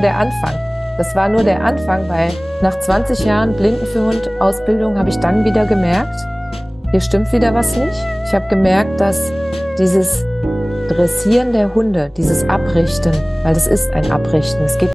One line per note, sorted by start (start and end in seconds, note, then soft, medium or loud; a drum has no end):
0.00 1.33 A#1 medium
0.00 1.34 D#3 soft
0.00 1.36 G#3 soft
0.00 1.36 C#4 soft
0.00 1.38 F#4 soft
0.00 1.37 A#4 soft
0.00 0.52 G#5 medium
0.46 snare soft
0.46 hi-hat pedal soft
0.51 1.40 E5 medium
1.37 2.56 D#2 medium
1.37 3.20 G3 soft
1.37 3.20 A#3 soft
1.37 3.20 C#4 soft
1.37 3.21 D#4 soft
1.37 3.21 A#4 soft
1.37 brush sweep soft
1.37 snare soft
1.43 2.09 D#5 medium
2.28 snare soft
2.28 hi-hat pedal soft
2.33 3.27 C#5 medium
2.60 2.88 C#2 soft
2.90 3.18 G1 medium
2.90 snare soft
3.19 4.98 G#1 medium
3.19 5.02 D#3 soft
3.19 5.03 G#3 soft
3.19 5.03 C#4 soft
3.19 5.04 F#4 soft
3.19 brush sweep soft
3.19 snare soft
3.24 5.04 B4 soft
3.24 5.03 B4 medium
4.11 4.55 G#5 soft
4.11 snare soft
4.11 hi-hat pedal soft
4.36 4.74 F#5 soft
4.59 4.87 D#5 soft
4.82 5.12 C#5 soft
4.98 6.79 A1 medium
4.98 6.81 A3 soft
4.98 6.83 C4 soft
4.98 5.07 F5 medium
4.98 brush sweep soft
5.04 6.84 D#4 soft
5.04 6.85 F#4 soft
5.04 5.97 F#5 medium
5.09 6.87 B4 soft
5.92 6.67 F5 medium
5.92 snare soft
5.92 hi-hat pedal soft
6.52 snare soft
6.82 8.60 A#1 medium
6.82 brush sweep soft
6.87 8.68 E5 medium
7.37 8.61 D#3 soft
7.37 8.62 G#3 soft
7.43 8.62 C#4 soft
7.43 8.65 F#4 soft
7.49 8.67 A#4 medium
7.72 snare soft
7.72 hi-hat pedal soft
8.58 10.42 A#2 soft
8.58 10.41 G3 soft
8.63 10.09 D#2 medium
8.63 10.42 C#4 soft
8.63 10.45 D#4 soft
8.63 10.16 C#5 medium
8.63 brush sweep soft
8.69 10.46 G4 soft
9.52 snare soft
9.52 hi-hat pedal soft
10.12 10.41 A#1 medium
10.12 12.06 B4 medium
10.42 12.19 G#1 medium
10.42 12.23 D#3 soft
10.42 12.24 G#3 soft
10.42 12.24 C#4 soft
10.42 12.24 F#4 soft
10.42 12.24 B4 medium
10.42 brush sweep soft
11.31 snare soft
11.31 hi-hat pedal soft
12.20 14.00 F1 medium
12.20 14.03 D3 soft
12.20 14.04 G3 soft
12.20 14.04 C4 soft
12.20 brush sweep soft
12.25 14.05 F4 soft
12.25 14.06 A4 medium
12.25 12.90 C5 medium
12.88 13.18 D5 medium
13.13 13.77 D#5 medium
13.13 snare soft
13.13 hi-hat pedal soft
13.76 14.10 C5 medium
14.01 14.93 D#3 soft
14.01 14.93 G#3 soft
14.01 14.93 C#4 soft
14.01 14.93 F#4 soft
14.01 brush sweep soft
14.01 snare soft
14.05 14.93 A#1 medium
14.05 14.93 A#4 soft
14.05 14.93 C#5 medium